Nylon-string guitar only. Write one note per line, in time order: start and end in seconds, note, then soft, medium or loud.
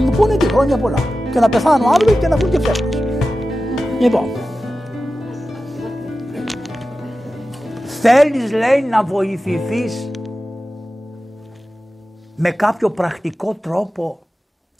0.00 2.07 A2 medium
0.00 0.12 A3 soft
0.00 0.40 C4 medium
0.00 0.68 E4 medium
0.00 0.97 C5 medium
0.12 1.79 A3 soft
0.41 1.51 C4 soft
0.68 1.24 E4 soft
0.97 2.06 B4 soft
1.26 2.93 E4 soft
1.52 2.64 C4 soft
1.80 2.05 A3 medium
2.09 4.33 A2 medium
2.09 3.21 C5 medium
2.36 4.05 A3 medium
2.66 3.77 C4 soft
2.94 3.48 E4 soft
3.22 4.30 B4 soft
3.50 4.34 E4 soft
3.79 4.34 C4 soft
4.06 4.31 A3 soft
4.34 6.64 B2 medium
4.34 5.48 D5 medium
4.63 6.36 B3 medium
4.93 6.07 D4 soft
5.21 5.77 E4 soft
5.49 6.64 D5 soft
5.79 6.68 E4 soft
6.08 6.64 D4 soft
6.38 6.64 B3 soft
6.69 8.69 B2 medium
6.69 7.99 D5 medium
6.99 9.40 B3 soft
7.32 9.40 D4 soft
7.65 8.33 E4 soft
8.00 9.41 D5 soft
8.34 9.49 E4 soft
8.70 9.05 C3 soft
9.06 9.44 B2 soft
9.45 13.11 A2 soft
9.45 13.13 A3 soft
9.49 13.15 C4 soft
9.49 13.17 E4 soft
9.53 13.19 C5 soft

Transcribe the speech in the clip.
μου πούνε τη χρόνια πολλά και να πεθάνω αύριο και να βγουν και ψεύτες. λοιπόν, θέλεις λέει να βοηθηθείς με κάποιο πρακτικό τρόπο